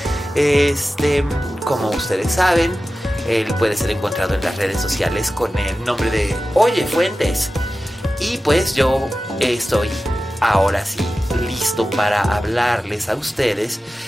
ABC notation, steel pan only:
X:1
M:4/4
L:1/16
Q:"Swing 16ths" 1/4=96
K:Edor
V:1 name="Steel pan"
A z2 B z2 A z B z A z B3 z | B z2 c z2 B z c z c z3 B z | A z2 B z2 A z B z A z B3 z | B z2 c z2 B z c z B z3 c z |
A z2 B z2 A z B z A z B3 z |]